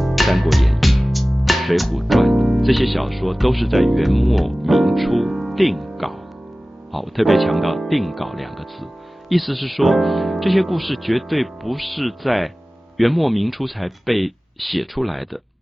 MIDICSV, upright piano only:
0, 0, Header, 1, 2, 480
1, 0, Start_track
1, 0, Key_signature, -1, "major"
1, 0, Tempo, 645161
1, 1581, Time_signature, 4, 2, 24, 8
1, 10859, End_track
2, 0, Start_track
2, 0, Title_t, "Upright piano"
2, 0, Program_c, 0, 0
2, 0, Note_on_c, 0, 52, 74
2, 0, Note_on_c, 0, 57, 65
2, 0, Note_on_c, 0, 62, 67
2, 0, Note_on_c, 0, 67, 73
2, 0, Note_on_c, 0, 72, 80
2, 1541, Note_off_c, 0, 52, 0
2, 1546, Note_off_c, 0, 57, 0
2, 1551, Note_off_c, 0, 62, 0
2, 1555, Note_off_c, 0, 67, 0
2, 1560, Note_off_c, 0, 72, 0
2, 1560, Note_on_c, 0, 50, 75
2, 1569, Note_on_c, 0, 55, 69
2, 1574, Note_on_c, 0, 60, 65
2, 1584, Note_on_c, 0, 65, 68
2, 1593, Note_on_c, 0, 70, 81
2, 2746, Note_off_c, 0, 50, 0
2, 2751, Note_off_c, 0, 55, 0
2, 2753, Note_off_c, 0, 60, 0
2, 2758, Note_off_c, 0, 65, 0
2, 2763, Note_off_c, 0, 70, 0
2, 2768, Note_on_c, 0, 50, 58
2, 2772, Note_on_c, 0, 55, 49
2, 2780, Note_on_c, 0, 60, 51
2, 2784, Note_on_c, 0, 65, 50
2, 2788, Note_on_c, 0, 70, 58
2, 3479, Note_off_c, 0, 50, 0
2, 3483, Note_off_c, 0, 55, 0
2, 3483, Note_on_c, 0, 39, 69
2, 3490, Note_on_c, 0, 50, 69
2, 3491, Note_off_c, 0, 60, 0
2, 3494, Note_on_c, 0, 55, 64
2, 3499, Note_off_c, 0, 65, 0
2, 3502, Note_on_c, 0, 60, 68
2, 3503, Note_off_c, 0, 70, 0
2, 3510, Note_on_c, 0, 65, 67
2, 3515, Note_on_c, 0, 70, 80
2, 5382, Note_off_c, 0, 39, 0
2, 5386, Note_off_c, 0, 50, 0
2, 5388, Note_off_c, 0, 55, 0
2, 5392, Note_off_c, 0, 60, 0
2, 5396, Note_off_c, 0, 65, 0
2, 5397, Note_on_c, 0, 52, 70
2, 5398, Note_off_c, 0, 70, 0
2, 5408, Note_on_c, 0, 57, 65
2, 5416, Note_on_c, 0, 62, 64
2, 5424, Note_on_c, 0, 67, 66
2, 5429, Note_on_c, 0, 72, 77
2, 7299, Note_off_c, 0, 52, 0
2, 7305, Note_off_c, 0, 57, 0
2, 7306, Note_on_c, 0, 41, 73
2, 7309, Note_off_c, 0, 62, 0
2, 7313, Note_off_c, 0, 67, 0
2, 7315, Note_off_c, 0, 72, 0
2, 7319, Note_on_c, 0, 52, 69
2, 7332, Note_on_c, 0, 57, 64
2, 7343, Note_on_c, 0, 62, 66
2, 7358, Note_on_c, 0, 67, 63
2, 7373, Note_on_c, 0, 72, 77
2, 10330, Note_off_c, 0, 41, 0
2, 10336, Note_off_c, 0, 52, 0
2, 10343, Note_off_c, 0, 57, 0
2, 10348, Note_off_c, 0, 62, 0
2, 10356, Note_off_c, 0, 67, 0
2, 10363, Note_off_c, 0, 72, 0
2, 10859, End_track
0, 0, End_of_file